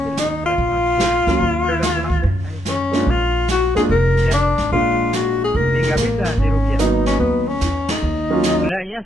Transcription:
Already playing: D#2 C#4
0.17 D#4, snare, hi-hat pedal
0.46 F4
0.58 A#1, brush sweep, kick
0.99 snare, hi-hat pedal
1.27 F#3 A#3 C#4 F4, muted upright bass stroke, kick, snare
1.41 D#2, brush sweep, kick
1.82 snare, hi-hat pedal
2.10 kick
2.23 F#2, brush sweep, kick
2.65 C#4, snare, hi-hat pedal
2.92 G#3 A#3 D4 F4, snare
3.07 A#1 F4, brush sweep, kick
3.48 F#4, snare, hi-hat pedal
3.75 F2 G#3 A#3 D4 F4 G#4, snare
3.89 F1 A#4, brush sweep, kick
4.17 snare
4.31 D4, snare, hi-hat pedal
4.58 G#1, snare
4.72 A#1 G#3 A#3 D4 F4, brush sweep, kick
5.13 F#4, snare, hi-hat pedal
5.44 G#4
5.55 F1 A#4, brush sweep, kick
5.83 snare
5.95 A1 A#3, snare, hi-hat pedal
6.24 snare
6.37 G#1 C#4, brush sweep, kick
6.78 F#3 A#3 B3 D#4, snare, hi-hat pedal
7.06 C#4, snare
7.20 D#2 B3, brush sweep, kick
7.48 C#4
7.61 E2, snare, hi-hat pedal
7.88 D#4, snare, ride
8.02 D#2, brush sweep
8.30 F#3 A#3 C#4 F4
8.43 snare, hi-hat pedal

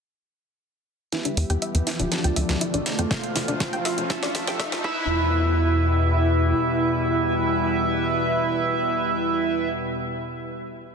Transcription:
1.12 E2 B2 E3 G3 B3 E4 G4 B4 E5, snare, closed hi-hat, riser
1.25 D4, closed hi-hat
1.37 E2, open hi-hat
1.50 E2 G5, closed hi-hat
1.62 E5, closed hi-hat
1.75 E2, closed hi-hat
1.87 F3 E4 F4, snare, open hi-hat
2.00 E1 D4, closed hi-hat
2.12 D3 A3 D4 F4 A4 D5, snare, closed hi-hat
2.24 D2 G5, closed hi-hat
2.36 D2 E5, open hi-hat
2.49 D2, snare, closed hi-hat
2.61 E4, closed hi-hat
2.74 A1 D4, closed hi-hat
2.86 A3 A4, snare, open hi-hat
2.99 F2 G5, closed hi-hat
3.11 A3 F4 C5 E5 F5, kick, snare, closed hi-hat
3.23 closed hi-hat
3.36 F1 E4, snare, open hi-hat
3.48 F1 D4, closed hi-hat
3.60 F3 F4, kick, snare, closed hi-hat
3.73 F1 G5, closed hi-hat
3.85 E5, snare, open hi-hat
3.98 F1, closed hi-hat
4.10 A3 E4 A4 E5, kick, snare, closed hi-hat
4.23 A1 D4, snare, closed hi-hat
4.35 A1, snare, open hi-hat
4.47 A1 G5, snare, closed hi-hat
4.60 E5, kick, snare, closed hi-hat
4.72 A1, snare, closed hi-hat
4.84 E2 B2 G3 E4 B4 E5, kick

